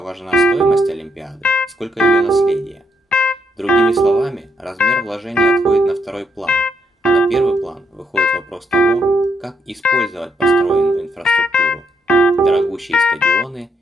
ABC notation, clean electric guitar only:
X:1
M:3/4
L:1/16
Q:1/4=107
K:Gm
V:1 name="Clean electric guitar"
z2 G z6 z c z | z2 G z6 z c z | z2 G z6 z c z | z2 G z6 z c z |
z2 G z6 z c z | z2 G z6 z c z | z2 G z4 z B z c z | z2 G z4 z B z c z |]